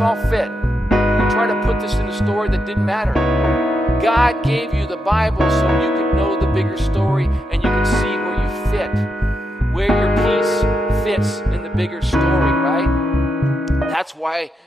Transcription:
Already playing: grand piano G#3 D#4 F#4 B4
0.24 fingered electric bass G#1
0.63 fingered electric bass B1
0.80 fingered electric bass F#1
0.91 fingered electric bass G#1, grand piano G#3 D#4 F#4 B4
1.19 grand piano G#3 D#4 F#4 B4
1.65 fingered electric bass G#1
1.92 fingered electric bass G#1
2.04 muted fingered electric bass stroke
2.20 fingered electric bass G#2
2.48 fingered electric bass G#1
2.77 fingered electric bass G#2
3.04 fingered electric bass B1
3.15 fingered electric bass C#2, grand piano B3 D#4 E4 C#5
3.43 grand piano B3 D#4 E4 C#5
3.88 fingered electric bass B1
4.16 fingered electric bass C#2
4.28 muted fingered electric bass stroke
4.45 fingered electric bass C#3
4.73 fingered electric bass C#2
5.12 fingered electric bass E2
5.28 fingered electric bass B1
5.39 fingered electric bass C#2, grand piano B3 D#4 E4 C#5
5.68 grand piano B3 D#4 E4 C#5
6.13 fingered electric bass C#2
6.41 fingered electric bass C#2
6.52 fingered electric bass G#2
6.79 fingered electric bass G#1
6.96 fingered electric bass G#2
7.08 fingered electric bass C#3
7.25 fingered electric bass C#2
7.53 fingered electric bass F#1
7.64 fingered electric bass G#1, grand piano G#3 D#4 F#4 B4
7.92 grand piano G#3 D#4 F#4 B4
8.37 fingered electric bass F#1
8.65 fingered electric bass G#1
8.93 fingered electric bass G#2
9.22 fingered electric bass G#1
9.61 fingered electric bass B1
9.78 fingered electric bass F#1
9.89 fingered electric bass G#1, grand piano G#3 D#4 F#4 G#4
10.17 grand piano G#3 D#4 F#4 A4
10.24 grand piano A#4
10.62 fingered electric bass G#1
10.90 fingered electric bass G#1
11.01 muted fingered electric bass stroke
11.17 fingered electric bass G#2
11.46 fingered electric bass G#1
11.74 fingered electric bass G#2
12.02 fingered electric bass B1
12.13 fingered electric bass C#2, grand piano E3 C#4 D#4 B4
12.40 grand piano E3 C#4 D#4 B4
12.86 fingered electric bass B1
13.14 fingered electric bass C#2
13.25 muted fingered electric bass stroke
13.42 fingered electric bass C#3
13.70 fingered electric bass C#2
13.81 grand piano D#5

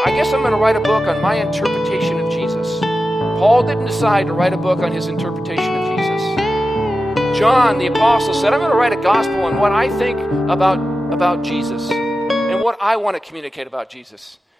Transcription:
0.05 grand piano D2, clean electric guitar A4
0.45 grand piano A2
0.84 grand piano D3, clean electric guitar D5
1.23 grand piano E3
1.63 grand piano A3, clean electric guitar B4
2.02 grand piano E3
2.42 grand piano A3
2.81 grand piano E3, clean electric guitar A4
3.20 grand piano A1
3.60 grand piano A2
4.00 grand piano D3
4.40 grand piano E3
4.79 grand piano A3
5.18 grand piano E3
5.57 grand piano A3, clean electric guitar F#4
5.97 grand piano E3, clean electric guitar G4
6.37 grand piano D2, clean electric guitar A4
6.76 grand piano A2
6.92 clean electric guitar G4
7.16 grand piano D3, clean electric guitar B4
7.54 grand piano C#4
7.94 grand piano E4, clean electric guitar A4
8.34 grand piano C#4
8.73 grand piano E4
9.13 grand piano C#4, clean electric guitar G4
9.52 grand piano D2
9.91 grand piano A3
10.31 grand piano D3
10.70 grand piano A#3
11.09 grand piano D4
11.49 grand piano A#3
11.89 grand piano D4, clean electric guitar A#4
12.29 grand piano A#3, clean electric guitar C#5

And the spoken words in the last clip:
I guess I'm going to write a book on my interpretation of Jesus. Paul didn't decide to write a book on his interpretation of Jesus. John, the apostle, said, I'm going to write a gospel on what I think about, about Jesus and what I want to communicate about Jesus.